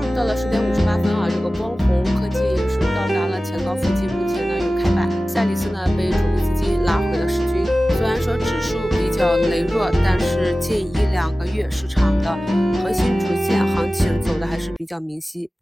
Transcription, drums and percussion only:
0.01 snare soft
0.27 snare soft
0.52 kick soft
0.52 snare soft
0.78 kick medium
0.78 cross-stick soft
0.78 snare soft
1.04 snare soft
1.29 cross-stick medium
1.29 snare soft
1.54 kick soft
1.54 snare soft
1.79 kick medium
1.79 snare soft
2.05 cross-stick soft
2.05 snare soft
2.30 snare soft
2.56 kick soft
2.56 snare soft
2.81 kick medium
2.81 cross-stick medium
2.81 snare soft
3.06 snare soft
3.32 snare soft
3.57 kick soft
3.57 snare soft
3.82 kick medium
3.82 cross-stick medium
3.82 snare soft
4.08 snare soft
4.33 snare soft
4.59 kick soft
4.59 snare soft
4.84 kick medium
4.84 cross-stick medium
4.84 snare soft
5.10 snare soft
5.35 cross-stick medium
5.35 snare soft
5.61 kick soft
5.61 snare soft
5.86 kick soft
5.86 snare soft
6.11 cross-stick medium
6.11 snare soft
6.36 snare soft
6.62 kick soft
6.62 snare soft
6.87 kick medium
6.87 cross-stick medium
6.87 snare soft
7.13 snare soft
7.39 snare soft
7.64 kick soft
7.64 snare soft
7.89 kick medium
7.89 cross-stick medium
7.89 snare soft
8.14 snare soft
8.39 snare soft
8.65 kick soft
8.65 snare soft
8.91 kick medium
8.91 cross-stick medium
8.91 snare soft
9.17 snare soft
9.42 cross-stick medium
9.42 snare soft
9.67 kick soft
9.67 snare soft
9.93 kick medium
9.93 snare soft
10.18 cross-stick medium
10.18 snare soft
10.44 snare soft
10.69 kick soft
10.69 snare soft
10.95 kick soft
10.95 cross-stick medium
10.95 snare soft
11.20 snare soft
11.46 snare soft
11.71 kick soft
11.71 snare soft
11.96 kick medium
11.96 cross-stick medium
11.96 snare soft
12.22 snare soft
12.47 snare soft
12.73 kick soft
12.73 snare soft
12.98 kick medium
12.98 cross-stick medium
12.98 snare soft
13.24 snare soft
13.49 cross-stick medium
13.49 snare soft
13.74 kick soft
13.74 snare soft
14.00 kick medium
14.00 snare soft
14.25 cross-stick medium
14.25 snare soft
14.51 snare soft

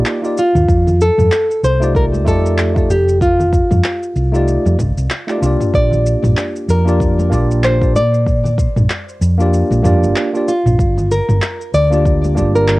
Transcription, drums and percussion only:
0.06 clap loud
0.06 shaker soft
0.25 shaker soft
0.38 shaker medium
0.55 mid tom medium
0.55 shaker soft
0.69 kick loud
0.69 shaker soft
0.87 low conga medium
0.87 shaker soft
1.01 shaker medium
1.18 mid tom medium
1.18 high conga medium
1.18 shaker soft
1.32 clap loud
1.32 shaker soft
1.51 shaker soft
1.64 shaker medium
1.82 shaker soft
1.95 kick loud
1.95 shaker soft
2.13 high conga medium
2.13 shaker soft
2.26 kick medium
2.26 high conga medium
2.26 shaker medium
2.46 shaker soft
2.58 clap loud
2.58 shaker soft
2.76 kick loud
2.76 shaker soft
2.90 shaker medium
3.09 shaker soft
3.21 kick loud
3.21 shaker soft
3.39 low conga medium
3.39 shaker soft
3.53 kick loud
3.53 shaker medium
3.71 mid tom medium
3.71 high conga medium
3.71 shaker soft
3.84 clap loud
3.84 shaker soft
4.03 shaker soft
4.16 shaker medium
4.35 shaker soft
4.48 shaker soft
4.65 high conga medium
4.65 shaker soft
4.79 kick medium
4.79 mid tom medium
4.79 high conga medium
4.79 shaker medium
4.98 shaker soft
5.10 clap loud
5.10 shaker soft
5.29 clap soft
5.29 shaker soft
5.43 shaker medium
5.61 mid tom medium
5.61 shaker soft
5.74 kick loud
5.74 shaker soft
5.91 low conga medium
5.91 shaker soft
6.06 shaker medium
6.23 mid tom medium
6.23 high conga medium
6.23 shaker soft
6.37 clap medium
6.37 shaker soft
6.56 shaker soft
6.69 shaker medium
6.88 shaker soft
7.00 kick loud
7.00 shaker soft
7.19 high conga medium
7.19 shaker soft
7.32 kick medium
7.32 high conga medium
7.32 shaker medium
7.51 shaker soft
7.64 clap loud
7.64 shaker soft
7.82 kick loud
7.82 shaker soft
7.96 shaker medium
8.14 shaker soft
8.27 kick loud
8.27 shaker soft
8.44 low conga medium
8.44 shaker soft
8.58 kick loud
8.58 shaker medium
8.76 mid tom medium
8.76 high conga medium
8.76 shaker soft
8.90 clap loud
8.90 shaker soft
9.09 shaker soft
9.22 shaker medium
9.40 shaker soft
9.54 shaker soft
9.71 high conga medium
9.71 shaker soft
9.84 mid tom medium
9.84 high conga medium
9.84 shaker medium
10.04 shaker soft
10.16 clap loud
10.16 shaker soft
10.35 shaker soft
10.48 shaker medium
10.66 mid tom medium
10.66 shaker soft
10.79 kick loud
10.79 shaker soft
10.97 low conga medium
10.97 shaker soft
11.11 shaker medium
11.29 mid tom medium
11.29 high conga medium
11.29 shaker soft
11.42 clap loud
11.42 shaker soft
11.61 shaker soft
11.74 shaker medium
11.92 shaker soft
12.05 kick loud
12.05 shaker soft
12.24 high conga medium
12.24 shaker soft
12.37 kick medium
12.37 high conga medium
12.37 shaker medium
12.56 shaker soft
12.68 clap loud
12.68 shaker soft

